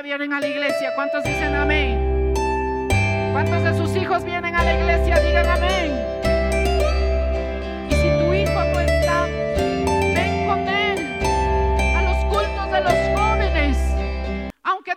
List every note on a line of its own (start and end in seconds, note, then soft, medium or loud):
0.42 0.68 D5 medium
0.69 1.25 E5 medium
1.24 2.32 C2 medium
1.24 2.89 C3 medium
1.24 2.90 E3 medium
1.24 2.91 G3 medium
1.24 2.92 C4 medium
1.24 2.93 E4 medium
1.24 2.35 G5 medium
1.28 2.94 C5 medium
2.36 2.90 A5 medium
2.90 3.99 G2 medium
2.90 4.56 C3 medium
2.90 4.56 E3 medium
2.90 4.57 G3 medium
2.90 4.57 C4 medium
2.90 4.57 E4 medium
2.90 3.43 G5 medium
2.94 4.58 C5 medium
3.46 4.26 C5 medium
4.57 5.65 C2 medium
4.57 5.13 C3 medium
4.57 6.22 E3 medium
4.57 5.12 G3 medium
4.57 5.13 C4 medium
4.57 5.14 E4 medium
4.57 5.14 C5 medium
4.57 5.11 C5 medium
5.13 5.66 G3 soft
5.13 5.67 C4 medium
5.13 5.69 E4 medium
5.13 5.69 C5 medium
5.13 5.41 D5 medium
5.44 5.57 E5 medium
5.55 5.69 D5 medium
5.67 6.22 G3 soft
5.67 6.23 C4 medium
5.67 6.24 E4 medium
5.67 6.26 C5 medium
5.67 6.23 C5 medium
6.22 7.31 C2 medium
6.22 6.79 C3 medium
6.22 7.91 E3 medium
6.22 6.77 G3 medium
6.22 6.78 C4 medium
6.22 6.80 E4 medium
6.22 6.80 C5 medium
6.22 6.50 E5 medium
6.52 6.65 G5 medium
6.65 6.79 F5 medium
6.78 7.32 G3 medium
6.78 7.33 C4 medium
6.78 7.34 E4 medium
6.78 7.35 C5 medium
6.78 7.59 E5 medium
7.33 7.62 G3 soft
7.33 7.63 C4 medium
7.33 7.62 E4 medium
7.33 7.60 C5 medium
7.62 7.91 G3 soft
7.62 7.91 C4 soft
7.62 7.91 E4 soft
7.62 7.90 C5 soft
7.90 8.97 D2 medium
7.90 8.46 D3 medium
7.90 8.50 F3 medium
7.90 8.44 A3 medium
7.90 8.45 D4 medium
7.90 8.46 E4 medium
7.90 8.47 A4 medium
7.90 8.46 D5 medium
8.45 8.99 A3 soft
8.45 9.00 D4 soft
8.45 9.01 E4 medium
8.45 9.02 A4 medium
8.45 8.74 E5 medium
8.74 8.87 F5 medium
8.88 9.02 E5 medium
9.00 9.56 A3 medium
9.00 9.56 D4 medium
9.00 9.57 E4 medium
9.00 9.56 A4 medium
9.00 9.57 D5 medium
9.55 10.63 F2 medium
9.55 10.11 F3 medium
9.55 10.11 G3 medium
9.55 10.12 C4 medium
9.55 10.12 G4 medium
9.55 10.12 A4 medium
9.55 9.83 F5 medium
9.87 10.00 A5 medium
10.02 10.13 G5 medium
10.11 10.65 G3 soft
10.11 10.66 C4 medium
10.11 10.68 G4 medium
10.11 10.67 A4 medium
10.16 10.93 F5 medium
10.66 10.94 G3 medium
10.66 10.94 C4 medium
10.66 10.94 G4 medium
10.66 10.92 A4 medium
10.93 11.21 C4 soft
10.93 11.21 G4 soft
10.93 11.21 A4 soft
10.93 11.21 G5 medium
11.20 12.28 C2 medium
11.20 11.76 C3 medium
11.20 12.86 E3 medium
11.20 11.75 G3 medium
11.20 11.76 C4 medium
11.20 11.78 E4 medium
11.20 11.77 C5 medium
11.24 11.79 A5 medium
11.76 12.29 G3 medium
11.76 12.30 C4 medium
11.76 12.32 E4 medium
11.76 12.32 C5 medium
11.76 12.33 G5 medium
12.30 12.86 G3 soft
12.30 12.86 C4 medium
12.30 12.87 E4 medium
12.30 12.87 C5 medium
12.30 12.78 E5 medium
12.78 12.89 D5 medium
12.86 13.94 C2 medium
12.86 13.43 C3 medium
12.86 14.50 E3 medium
12.86 13.40 G3 medium
12.86 13.41 C4 medium
12.86 13.43 E4 medium
12.86 13.43 C5 medium
12.86 13.16 E5 medium
13.17 14.23 G5 medium
13.41 13.96 G3 medium
13.41 13.97 C4 medium
13.41 13.98 E4 soft
13.41 13.99 C5 medium
13.97 14.25 G3 medium
13.97 14.25 C4 medium
13.97 14.24 E4 medium
13.97 14.23 C5 medium
14.24 14.50 G3 soft
14.24 14.50 C4 soft
14.24 14.50 E4 soft
14.24 14.50 C5 soft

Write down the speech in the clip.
vienen a la iglesia. ¿Cuántos dicen amén? ¿Cuántos de sus hijos vienen a la iglesia? Digan amén. Y si tu hijo no está, ven con él a los cultos de los jóvenes. Aunque